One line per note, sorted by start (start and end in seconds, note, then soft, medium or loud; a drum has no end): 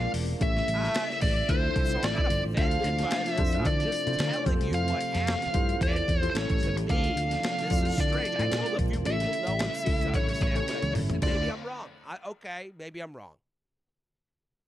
0.00 0.38 C3 medium
0.00 0.40 G#3 medium
0.00 0.40 A#3 medium
0.00 0.31 C4 medium
0.00 0.38 D4 medium
0.00 0.31 F4 medium
0.00 0.31 G#4 medium
0.00 0.31 A#4 medium
0.00 0.31 D5 medium
0.00 0.11 F5 medium
0.13 0.32 E1 loud
0.13 open hi-hat medium
0.40 0.60 A1 loud
0.40 1.48 C#3 medium
0.40 1.48 G3 medium
0.40 1.48 A3 medium
0.40 1.20 C#4 medium
0.40 1.20 E4 medium
0.40 1.20 G4 medium
0.40 1.21 A4 medium
0.40 1.21 C#5 medium
0.40 2.55 E5 medium
0.40 1.21 E5 loud
0.40 kick loud
0.40 closed hi-hat medium
0.57 snare soft
0.67 0.86 A1 loud
0.67 closed hi-hat medium
0.84 snare soft
0.95 snare loud
0.95 closed hi-hat loud
1.10 snare soft
1.21 1.41 A1 medium
1.21 1.50 D5 medium
1.21 kick loud
1.21 open hi-hat medium
1.49 1.68 D2 loud
1.49 2.56 D3 medium
1.49 2.56 F3 medium
1.49 2.56 C4 medium
1.49 1.71 D4 medium
1.49 1.71 E4 medium
1.49 1.71 F4 medium
1.49 1.71 A4 medium
1.49 2.05 C5 medium
1.49 1.71 C5 medium
1.49 kick medium
1.49 closed hi-hat medium
1.75 1.95 C2 medium
1.75 2.36 D4 medium
1.75 2.36 E4 medium
1.75 2.36 F4 medium
1.75 2.36 A4 medium
1.75 2.36 C5 medium
1.75 kick loud
1.75 closed hi-hat medium
2.03 2.13 A1 medium
2.03 2.42 D5 medium
2.03 snare loud
2.03 closed hi-hat loud
2.18 kick medium
2.30 2.40 G1 loud
2.30 closed hi-hat medium
2.44 2.53 A1 medium
2.57 2.76 D2 loud
2.57 6.32 C3 medium
2.57 6.32 F3 medium
2.57 8.48 A3 medium
2.57 3.17 C4 medium
2.57 3.17 D4 medium
2.57 4.45 D4 medium
2.57 3.17 F4 medium
2.57 3.17 A4 medium
2.57 3.17 C5 medium
2.57 3.32 F5 loud
2.57 kick loud
2.57 closed hi-hat medium
2.71 closed hi-hat soft
2.84 3.03 D2 medium
2.84 closed hi-hat medium
2.99 snare soft
2.99 closed hi-hat medium
3.11 snare loud
3.11 closed hi-hat loud
3.26 snare soft
3.26 closed hi-hat medium
3.32 3.66 E5 loud
3.38 3.65 F2 medium
3.38 3.88 D4 medium
3.38 3.88 E4 medium
3.38 3.88 F4 medium
3.38 3.88 A4 medium
3.38 3.89 C5 medium
3.38 kick loud
3.38 closed hi-hat medium
3.53 closed hi-hat medium
3.65 3.84 D3 loud
3.65 4.43 D5 medium
3.65 kick medium
3.65 closed hi-hat medium
3.80 closed hi-hat soft
3.92 closed hi-hat medium
4.06 4.15 C3 medium
4.06 4.46 D4 medium
4.06 4.46 E4 medium
4.06 4.45 F4 medium
4.06 4.45 A4 medium
4.06 4.45 C5 medium
4.06 closed hi-hat medium
4.19 4.29 D3 loud
4.19 snare loud
4.19 closed hi-hat loud
4.33 closed hi-hat soft
4.45 4.56 F2 loud
4.45 5.33 C4 medium
4.45 5.33 F4 medium
4.45 5.33 G4 medium
4.45 5.33 A4 medium
4.45 5.33 C5 loud
4.45 kick loud
4.45 closed hi-hat medium
4.60 4.73 C2 loud
4.60 closed hi-hat medium
4.73 4.92 F2 loud
4.73 5.82 F5 loud
4.73 closed hi-hat medium
4.88 closed hi-hat medium
5.01 closed hi-hat medium
5.14 5.33 F2 medium
5.14 snare soft
5.14 closed hi-hat soft
5.27 snare loud
5.27 closed hi-hat medium
5.42 snare soft
5.42 closed hi-hat medium
5.53 5.73 G2 medium
5.53 6.04 E4 medium
5.53 6.04 F4 medium
5.53 6.04 G4 medium
5.53 6.04 A4 medium
5.53 6.04 C5 medium
5.53 kick loud
5.53 closed hi-hat medium
5.69 closed hi-hat medium
5.81 6.00 E2 medium
5.81 6.31 D5 loud
5.81 kick medium
5.81 closed hi-hat medium
5.96 closed hi-hat soft
6.08 6.27 E2 medium
6.08 kick medium
6.08 closed hi-hat medium
6.22 6.33 E4 medium
6.22 6.35 F4 medium
6.22 6.33 G4 medium
6.22 6.34 A4 medium
6.22 6.35 C5 medium
6.22 closed hi-hat medium
6.30 6.36 C5 medium
6.34 6.45 A1 loud
6.34 6.89 C#3 medium
6.34 6.89 G3 medium
6.34 6.79 C#4 medium
6.34 6.79 E4 medium
6.34 6.79 G4 medium
6.34 6.79 A4 medium
6.34 6.79 C#5 medium
6.34 6.75 C#5 medium
6.34 snare loud
6.34 closed hi-hat loud
6.50 6.58 A1 medium
6.50 kick medium
6.50 closed hi-hat medium
6.62 6.76 G1 medium
6.62 closed hi-hat medium
6.76 6.85 A1 loud
6.76 closed hi-hat medium
6.88 7.08 D2 loud
6.88 9.03 C3 medium
6.88 8.50 F3 medium
6.88 7.49 C4 medium
6.88 7.49 D4 medium
6.88 9.03 D4 medium
6.88 7.49 F4 medium
6.88 7.49 A4 medium
6.88 7.50 D5 medium
6.88 8.01 F5 loud
6.88 kick loud
6.88 closed hi-hat medium
7.04 closed hi-hat soft
7.16 7.35 D2 medium
7.16 closed hi-hat medium
7.31 snare soft
7.31 closed hi-hat medium
7.43 snare loud
7.43 closed hi-hat medium
7.59 snare soft
7.59 closed hi-hat soft
7.70 7.89 F2 medium
7.70 8.20 C4 medium
7.70 8.20 E4 medium
7.70 8.20 F4 medium
7.70 8.21 A4 medium
7.70 8.21 D5 medium
7.70 kick loud
7.70 closed hi-hat medium
7.85 closed hi-hat medium
7.97 8.16 D3 medium
7.97 8.76 D5 medium
7.97 kick medium
7.97 closed hi-hat medium
8.13 closed hi-hat soft
8.25 closed hi-hat medium
8.39 8.48 A2 medium
8.39 8.50 C4 medium
8.39 8.51 E4 medium
8.39 8.50 F4 medium
8.39 8.52 A4 medium
8.39 8.52 C5 medium
8.39 closed hi-hat medium
8.51 8.62 A#2 loud
8.51 9.05 G#3 medium
8.51 9.05 A#3 medium
8.51 8.95 C4 medium
8.51 8.96 F4 medium
8.51 8.96 G#4 medium
8.51 8.96 A#4 medium
8.51 8.96 D5 medium
8.51 snare loud
8.51 closed hi-hat loud
8.66 closed hi-hat soft
8.78 8.89 A#1 medium
8.78 kick medium
8.78 closed hi-hat medium
8.93 9.02 E1 medium
8.93 closed hi-hat medium
9.05 9.24 A1 loud
9.05 11.20 C#3 medium
9.05 11.20 G3 medium
9.05 11.20 A3 medium
9.05 9.65 C#4 medium
9.05 9.66 E4 medium
9.05 11.20 E4 medium
9.05 9.66 G4 medium
9.05 9.66 A4 medium
9.05 9.66 C#5 medium
9.05 10.15 E5 loud
9.05 closed hi-hat medium
9.20 snare soft
9.20 closed hi-hat soft
9.33 closed hi-hat medium
9.47 9.66 A1 medium
9.47 closed hi-hat soft
9.59 snare loud
9.59 closed hi-hat loud
9.75 closed hi-hat medium
9.86 10.14 C#2 medium
9.86 10.37 C#4 medium
9.86 10.37 E4 medium
9.86 10.37 G4 medium
9.86 10.37 A4 medium
9.86 10.37 E5 medium
9.86 kick medium
9.86 open hi-hat medium
10.01 closed hi-hat medium
10.14 10.33 A1 medium
10.14 10.42 C#5 medium
10.14 kick medium
10.14 closed hi-hat medium
10.29 closed hi-hat soft
10.41 10.59 A1 medium
10.41 10.92 C#5 medium
10.41 kick medium
10.41 closed hi-hat medium
10.55 11.04 C#4 medium
10.55 11.05 E4 medium
10.55 11.05 G4 medium
10.55 11.05 A4 medium
10.55 11.05 C#5 medium
10.55 closed hi-hat medium
10.68 snare medium
10.68 closed hi-hat medium
10.82 10.91 C#2 medium
10.82 closed hi-hat soft
10.82 high tom medium
10.95 11.05 G1 medium
10.95 mid tom medium
10.95 open hi-hat medium
11.10 11.18 A1 medium
11.10 closed hi-hat medium
11.10 floor tom medium
11.21 11.47 D2 medium
11.21 11.47 D3 medium
11.21 11.47 A3 medium
11.21 11.47 C4 medium
11.21 11.47 D4 medium
11.21 11.47 E4 medium
11.21 11.47 F4 medium
11.21 11.47 A4 medium
11.21 11.47 C5 medium
11.21 11.48 D5 medium
11.21 kick loud
11.21 crash medium